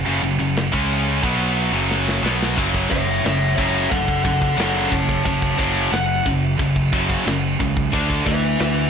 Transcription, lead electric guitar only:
2.90 C#5 E5
3.25 C#5 E5
3.55 C#5 E5
3.90 A4 F#5
4.24 A4 F#5
4.61 A4 F#5
4.92 C#5 A5
5.25 C#5 A5
5.58 C#5 A5
5.92 F#5
8.26 B4 E5
8.61 B4 E5

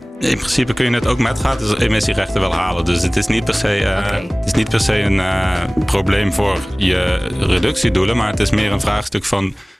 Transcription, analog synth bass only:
1.28 A1
1.78 A1
2.29 A1
2.66 A1
2.79 A1
3.29 A1
3.80 A1
4.30 A1
4.68 A1
4.80 C2
5.31 C2
5.82 C2
6.32 C2
6.70 C2
6.82 C2
7.32 C2
7.83 C2
8.33 C2
8.71 C2
8.84 C2

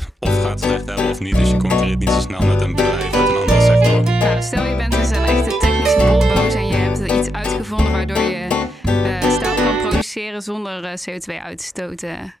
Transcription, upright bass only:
0.25 G1
1.32 B1
2.40 G1
3.47 A#1
4.55 C2
5.62 D2
5.98 B1
6.34 A1
6.70 G1
7.78 D2
8.84 G1
9.92 D2

